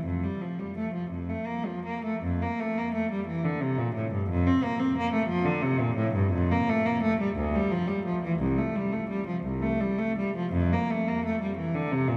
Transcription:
0.04 F2
0.23 G3
0.41 F3
0.59 G3
0.77 A3
0.94 F3
1.10 F2
1.29 A3
1.46 A#3
1.66 F3
1.85 A#3
2.05 A3
2.23 F2
2.42 A#3
2.60 A3
2.78 A#3
2.95 A3
3.11 G3
3.27 E3
3.44 D3
3.61 C3
3.78 A#2
3.95 A2
4.12 G2
4.29 F2
4.47 C4
4.64 A#3
4.80 C4
4.97 A#3
5.13 A3
5.28 F3
5.45 D3
5.62 C3
5.80 A#2
5.96 A2
6.14 G2
6.32 F2
6.52 A#3
6.70 A3
6.86 A#3
7.03 A3
7.20 G3
7.36 D2
7.55 G3
7.71 F3
7.87 G3
8.06 F3
8.23 E3
8.39 C2
8.58 A3
8.76 G3
8.92 A3
9.09 G3
9.27 F3
9.44 C2
9.63 A3
9.81 G3
9.98 A3
10.18 G3
10.36 F3
10.52 F2
10.73 A#3
10.91 A3
11.08 A#3
11.25 A3
11.42 G3
11.57 E3
11.74 D3
11.92 C3
12.08 A#2

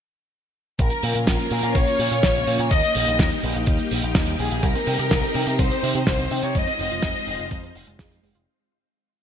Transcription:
0.79 A#1 A#3 C#4 F4 A#4, kick, closed hi-hat
0.90 closed hi-hat
1.03 A#2, open hi-hat
1.15 A#2, closed hi-hat
1.27 A#1 A#4, kick, snare, closed hi-hat
1.39 closed hi-hat
1.50 A#2, open hi-hat
1.63 A#2, closed hi-hat
1.75 A#1 C#5, kick, closed hi-hat
1.87 closed hi-hat
1.99 A#2, open hi-hat
2.11 A#2, closed hi-hat
2.23 A#1, kick, snare, closed hi-hat
2.35 closed hi-hat
2.47 A#2, open hi-hat
2.59 A#2, closed hi-hat
2.71 D#2 D#4 G4 D#5, kick, closed hi-hat
2.83 closed hi-hat
2.95 A#1, open hi-hat
3.07 A#1, closed hi-hat
3.19 D#2, kick, snare, closed hi-hat
3.31 closed hi-hat
3.43 A#1, open hi-hat
3.55 A#1, closed hi-hat
3.66 D#2, kick, closed hi-hat
3.79 closed hi-hat
3.91 A#1, open hi-hat
4.03 A#1, closed hi-hat
4.15 D#2, kick, snare, closed hi-hat
4.26 closed hi-hat
4.39 A#1 G#4, open hi-hat
4.51 A#1, closed hi-hat
4.63 C2 G3 C4 D#4 A#4, kick, closed hi-hat
4.75 C4, closed hi-hat
4.87 C3 D#4, open hi-hat
4.99 C3 G4, closed hi-hat
5.11 C2 G3, kick, snare, closed hi-hat
5.23 C4, closed hi-hat
5.34 C3 D#4, open hi-hat
5.47 C3 G4, closed hi-hat
5.59 C2 G3 C5, kick, closed hi-hat
5.71 C4, closed hi-hat
5.83 C3 D#4, open hi-hat
5.95 C3 G4, closed hi-hat
6.07 C2 G3 C5, kick, snare, closed hi-hat
6.19 C4, closed hi-hat
6.31 C3 D#4, open hi-hat
6.43 C3 G4 C#5, closed hi-hat
6.55 F2 G#3 F4 C5 D#5, kick, closed hi-hat
6.67 C4, closed hi-hat
6.79 F1 D#4, open hi-hat
6.91 F1 F4, closed hi-hat
7.03 F2 G#3, kick, snare, closed hi-hat
7.15 C4, closed hi-hat
7.27 F1 D#4, open hi-hat
7.39 F1 F4, closed hi-hat
7.51 F2 G#3, kick, closed hi-hat
7.63 C4, closed hi-hat
7.75 F1 D#4, open hi-hat
7.87 F1 G#3, closed hi-hat
7.99 F2 G#4, kick, snare, closed hi-hat
8.11 G#3, closed hi-hat
8.23 F1 G#3, open hi-hat
8.35 F1 F4, closed hi-hat

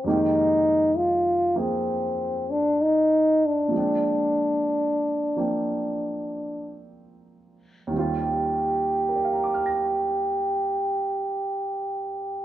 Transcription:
0.04 F2 C3 D#3 G#3 A#3 D#4
0.09 G4
0.97 F4
1.55 F3 A#3 C4 F4 G#4
2.50 D4
2.82 D#4
3.45 D4
3.68 A#2 F3
3.74 G#3 C4
3.79 D4
5.36 F3 A#3 C4
7.87 D#2 D#3
7.93 G3 C4 G4
7.99 F4
9.09 A#4
9.16 D5
9.25 F5
9.33 A#5
9.44 D6
9.54 F6
9.66 A#6

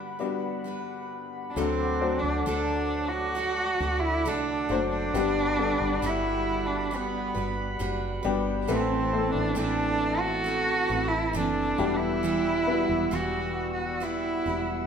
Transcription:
Already playing: D3 G3 B3 D4 F#4 B4 F#5 B5
0.19 G3 B3 D4 F#4 B4
0.64 G3 D4 F#4 B4
1.50 D4
1.55 D2 D3 F#3 A3 C4 D4 F#4 A4 F#5 D6
2.01 F#3 A3 D4 F#4 C5
2.19 D4
2.23 D2
2.46 D2 D3 A3 D4 F#4 A4
3.08 F#4
3.35 A3 D4 F#4 A4
3.80 D2 D4 F#4 A4
4.00 E4
4.25 C2 D3 A3 D4 F#4 A4
4.69 F#1 F#3 A3 D4 F#4 A4 C5
4.89 D4
5.14 G1 G2 D3 G3 B3 D4 F#4 G4 B4 B5
5.58 G3 B3 D4 F#4 A4
5.80 G1
6.02 G1 G2 D3 G3 D4 F#4 B4
6.07 E4
6.66 D4
6.91 G3 D4 F#4 B4
6.96 B3
7.34 G1 G3 D4 F#4 B4
7.79 F#1 D3 G3 D4 F#4 B4
8.23 G1 G3 B3 D4 F#4 G4 B4
8.67 A1 A2 E3 A3 C4 E4 A4 B4 A5
9.13 A3 B3 C4 E4 A4
9.32 A1 D4
9.55 A1 A2 E3 A3 C4 E4 B4
9.61 D4
10.19 F#4
10.44 A3 C4 E4 B4
10.89 A1 A3 C4 E4 B4
11.08 E4
11.33 F#1 A2 E3 A3 C4 E4 B4
11.37 D4
11.78 E1 E3 G3 B3 E4 F#4 G4 F#5 E6
11.96 E4
12.23 E3 G3 B3 F#4 G4
12.67 G3 B3 E4 F#4 B4
12.89 E1
13.11 E1 E3 G3 B3 F#4
13.15 F#4
13.56 F#5
13.73 F#4
14.00 G3 B3 E4 F#4 G4
14.46 E1 B3 F#4 G4

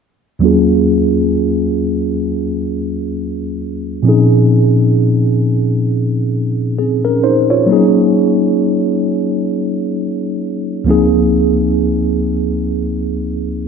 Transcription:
0.39 D#2 F#3 A#3 C#4
0.44 F4 G#4
4.03 A#2 F3 C4 C#4
4.08 D#4 G#4
6.79 C4 G#4
7.05 C#4 A#4
7.24 D#4 C5
7.50 F4 C#5
7.66 F#3 A#3 C4
7.71 D#4 G#4
7.76 C#4
10.84 C#2 F3 A#3 C4
10.89 D#4 G#4

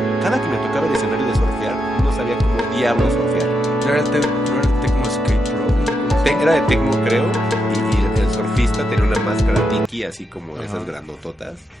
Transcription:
Already playing: A2 A3 B3 C#4 F#4 G#4 C#5 E5
0.95 cross-stick
1.35 kick
1.99 kick
2.40 kick
2.59 cross-stick
2.98 B2 B3 C#4 D4 A4 C#5, kick
3.06 D4
3.40 closed hi-hat
3.64 closed hi-hat
3.82 closed hi-hat
4.06 closed hi-hat
4.22 cross-stick, closed hi-hat
4.46 closed hi-hat
4.63 kick, closed hi-hat
4.87 kick, closed hi-hat
5.04 closed hi-hat
5.28 kick, closed hi-hat
5.46 closed hi-hat
5.69 kick
5.86 cross-stick, closed hi-hat
6.10 C#5 A5, kick, closed hi-hat
6.27 D5 B5, closed hi-hat
6.52 C#5 A5
6.68 A2 F#3 A3 E4 G#4 C#5, kick, closed hi-hat
6.92 closed hi-hat
7.10 closed hi-hat
7.34 cross-stick, closed hi-hat
7.51 cross-stick, closed hi-hat
7.75 closed hi-hat
7.92 kick, closed hi-hat
8.16 kick, closed hi-hat
8.33 closed hi-hat
8.57 kick, closed hi-hat
8.74 closed hi-hat
8.98 kick
9.15 cross-stick, closed hi-hat
9.39 kick, closed hi-hat
9.56 A2 A3 E4 G#4 B4, closed hi-hat

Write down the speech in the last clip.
cada que me tocaba el escenario de surfear, no sabía cómo diablo surfear. ¿No era el, Te- no era el Tecmo Skate Pro? Una cosa así. Te- era de Tecmo, creo, y, y el surfista tenía una máscara tiki, así como de esas grandototas.